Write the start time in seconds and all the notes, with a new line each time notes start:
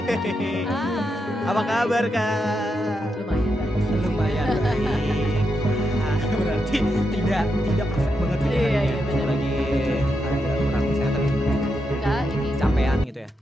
Already playing: A#3 C#4 F#4 A#4 A#5
0.10 F#2 F#3
0.25 F#2 F#4
0.40 F#2 C#4 D#5
0.54 F#2 F#3
0.68 F#2 C#4 C#5
0.83 F#2 C#4 A#4
0.97 G#2 G#3 D#4 G#4 B4
1.26 G#2 G#4
1.42 G#2 G#4
1.56 G#2 G#3
1.70 G#2 G#4
1.85 G#2 G#4
1.99 G#2 G#3
2.15 G#2 B3
2.29 G#2 G#4
2.44 G#2 G#3
2.59 G#2 G#4
2.73 G#2 D#4
2.87 G#2 G#3
3.02 G#2 D#4
3.16 G#2 D#4
3.30 G#1 G#2 D#3 G#3 B3 F#4 G#4 B4 F#5, taiko
3.46 G#3
3.59 G#1 G#2 F#3 B3
3.75 G#2 D#3 G#3
3.89 G#1 G#2 G#3 B3
4.04 G#2 F#3 G#3 D#4
4.18 G#1 G#2 D#3 G#3, taiko
4.34 G#2
4.47 G#1 G#2 D#3 G#3 B3 F#4
4.62 G#2 G#3 B3
4.77 G#3
4.92 G#2 D#3 G#3
5.06 G#1 G#2 G#3 F#4
5.21 G#2 F#3 F#4
5.34 G#1 G#2 D#3 G#3
5.49 G#2
5.63 G#1 G#2 D#3 G#3 B3 F#4
5.78 G#3
5.93 G#1 G#2 F#3 B3
6.08 G#2 D#3 G#3
6.22 G#1 G#2 G#3 B3
6.37 G#2 F#3 G#3 D#4
6.51 G#1 G#2 D#3 G#3
6.66 G#2
6.80 G#1 G#2 D#3 G#3 B3 F#4
6.94 G#2 G#3 B3
7.11 G#3
7.23 G#2 D#3 G#3
7.39 G#1 G#2 G#3 F#4
7.53 G#2 F#3 F#4
7.68 G#1 G#2 D#3 G#3
7.83 G#2
7.97 C#2 C#3 G#3 E4 G#4 C#5 E5, taiko
8.12 C#3
8.26 C#2 C#3 E3
8.41 C#2 C#3
8.55 C#2 C#3 E3 G#3
8.70 C#3 E3 G#3
8.83 C#2 C#3
8.99 C#2
9.12 C#2 C#3 G#3 E4
9.28 C#2 C#3 E3 G#3
9.43 C#3
9.57 C#2 C#3
9.72 C#2 C#3 G#3 C#4
9.86 C#2 C#3 E3 C#4
10.00 C#2 C#3
10.16 C#2
10.30 C#2 C#3 G#3 E4
10.45 C#3
10.59 C#2 C#3 E3
10.73 C#2 C#3
10.88 C#2 C#3 E3 G#3
11.02 C#3 E3 G#3
11.17 C#2 C#3
11.31 C#2
11.46 C#2 C#3 G#3 E4
11.61 C#2 C#3 E3 G#3
11.75 C#3
11.90 C#2 C#3
12.04 C#2 C#3 G#3 C#4
12.20 C#2 C#3 E3 C#4
12.34 C#2 C#3
12.49 C#2
12.62 G#1 G#2 D#3 G#3 B3 F#4 G#4 B4 F#5, taiko
12.79 G#3
12.92 G#1 G#2 F#3 B3